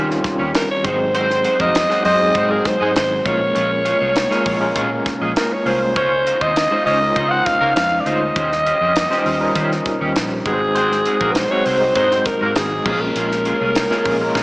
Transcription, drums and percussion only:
0.11 snare soft
0.24 kick loud
0.24 snare soft
0.24 closed hi-hat medium
0.55 snare loud
0.55 closed hi-hat loud
0.84 kick loud
0.84 closed hi-hat medium
1.15 closed hi-hat medium
1.30 snare soft
1.44 closed hi-hat medium
1.60 kick medium
1.75 snare loud
1.75 closed hi-hat loud
1.91 snare soft
2.05 open hi-hat medium
2.35 kick medium
2.35 closed hi-hat medium
2.65 kick loud
2.65 snare soft
2.65 closed hi-hat medium
2.96 snare loud
2.96 closed hi-hat medium
3.26 kick loud
3.26 closed hi-hat medium
3.56 closed hi-hat medium
3.86 closed hi-hat medium
4.16 snare loud
4.16 closed hi-hat loud
4.31 snare soft
4.46 kick medium
4.46 open hi-hat medium
4.76 kick medium
4.76 closed hi-hat medium
5.06 kick loud
5.06 snare soft
5.06 closed hi-hat medium
5.36 snare loud
5.36 closed hi-hat loud
5.66 open hi-hat medium
5.96 kick loud
5.96 closed hi-hat medium
6.27 closed hi-hat medium
6.41 kick medium
6.56 snare loud
6.56 closed hi-hat loud
6.87 open hi-hat medium
7.16 kick medium
7.16 closed hi-hat loud
7.46 kick loud
7.46 snare soft
7.46 closed hi-hat medium
7.76 snare loud
7.76 closed hi-hat loud
8.06 closed hi-hat medium
8.36 kick loud
8.36 closed hi-hat medium
8.52 snare soft
8.66 closed hi-hat medium
8.96 snare loud
8.96 closed hi-hat loud
9.11 snare soft
9.26 open hi-hat medium
9.55 kick medium
9.55 closed hi-hat medium
9.72 snare soft
9.86 kick loud
9.86 snare soft
9.86 closed hi-hat medium
10.16 snare loud
10.16 closed hi-hat loud
10.46 kick loud
10.46 closed hi-hat medium
10.76 closed hi-hat medium
10.92 snare soft
11.05 closed hi-hat medium
11.21 kick medium
11.35 snare loud
11.35 closed hi-hat loud
11.66 open hi-hat medium
11.95 kick medium
11.95 closed hi-hat loud
12.11 snare soft
12.25 kick medium
12.25 snare soft
12.25 closed hi-hat medium
12.56 snare loud
12.56 closed hi-hat loud
12.86 kick loud
12.86 crash medium
13.16 closed hi-hat medium
13.31 snare soft
13.45 closed hi-hat medium
13.75 snare loud
13.75 closed hi-hat loud
13.91 snare soft
14.05 kick medium
14.05 open hi-hat medium
14.35 kick medium
14.35 snare medium

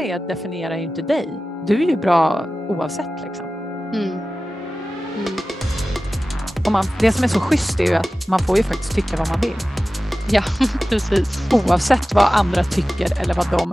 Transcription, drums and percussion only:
5.26 snare medium
5.38 snare medium
5.50 snare medium
5.61 kick loud
5.61 closed hi-hat loud
5.61 crash loud
5.70 shaker soft
5.78 closed hi-hat medium
5.78 shaker medium
5.96 snare loud
5.96 closed hi-hat loud
6.04 closed hi-hat soft
6.13 kick loud
6.13 closed hi-hat medium
6.13 shaker medium
6.22 closed hi-hat soft
6.30 closed hi-hat loud
6.39 closed hi-hat soft
6.48 closed hi-hat medium
6.48 shaker medium
6.56 kick loud
6.65 snare loud
6.65 closed hi-hat loud
6.82 kick medium
6.82 closed hi-hat medium
6.82 shaker medium
7.00 kick loud
7.00 closed hi-hat loud
7.09 shaker soft
7.17 closed hi-hat medium
7.17 shaker medium
7.34 snare loud
7.34 closed hi-hat loud
7.43 closed hi-hat soft
7.52 kick loud
7.52 closed hi-hat medium
7.52 shaker medium
7.60 closed hi-hat soft
7.69 kick loud
7.69 closed hi-hat loud
7.78 closed hi-hat soft
7.87 closed hi-hat medium
7.87 shaker medium
8.04 snare loud
8.04 closed hi-hat loud
8.12 kick medium
8.21 closed hi-hat medium
8.21 shaker medium
8.38 kick loud
8.38 closed hi-hat loud
8.47 shaker soft
8.56 closed hi-hat medium
8.56 shaker medium
8.73 snare loud
8.73 closed hi-hat loud
8.82 closed hi-hat soft
8.91 kick loud
8.91 closed hi-hat medium
8.91 shaker medium
8.99 closed hi-hat soft
9.08 closed hi-hat medium
9.17 closed hi-hat soft
9.25 closed hi-hat medium
9.25 shaker medium
9.34 kick loud
9.43 snare loud
9.43 closed hi-hat loud
9.60 kick medium
9.60 closed hi-hat medium
9.60 shaker medium
9.77 kick loud
9.77 closed hi-hat medium
9.86 shaker soft
9.95 closed hi-hat medium
9.95 shaker medium
10.12 snare loud
10.12 closed hi-hat medium
10.21 closed hi-hat soft
10.29 kick loud
10.29 closed hi-hat medium
10.29 shaker medium
10.38 closed hi-hat soft
10.47 kick loud
10.47 closed hi-hat medium
10.55 closed hi-hat soft
10.64 closed hi-hat medium
10.64 shaker medium
10.81 snare loud
10.81 closed hi-hat medium
10.90 kick medium
10.90 shaker soft
10.99 closed hi-hat medium
10.99 shaker medium
11.16 kick loud
11.16 closed hi-hat medium
11.25 shaker soft
11.33 closed hi-hat medium
11.33 shaker medium
11.51 snare loud
11.51 closed hi-hat medium
11.59 closed hi-hat soft
11.68 kick loud
11.68 closed hi-hat medium
11.68 shaker medium
11.77 closed hi-hat soft
11.85 closed hi-hat medium
11.94 closed hi-hat soft
12.03 closed hi-hat medium
12.03 shaker medium
12.11 kick loud
12.20 snare loud
12.20 closed hi-hat medium
12.37 kick medium
12.37 closed hi-hat medium
12.37 shaker medium
12.55 kick loud
12.55 closed hi-hat medium
12.63 shaker soft
12.72 closed hi-hat medium
12.72 shaker medium
12.89 snare loud
12.89 closed hi-hat medium
12.98 closed hi-hat soft
13.07 kick loud
13.07 closed hi-hat medium
13.07 shaker medium
13.15 closed hi-hat soft
13.24 kick loud
13.24 closed hi-hat medium
13.33 closed hi-hat soft
13.41 closed hi-hat medium
13.41 shaker medium
13.59 snare loud
13.59 closed hi-hat medium

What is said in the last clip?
är definierar ju inte dig. Du är ju bra oavsett liksom. Mm. Mm. Och man, det som är så schysst är ju att man får ju faktiskt tycka vad man vill. Ja, precis. Oavsett vad andra tycker eller vad de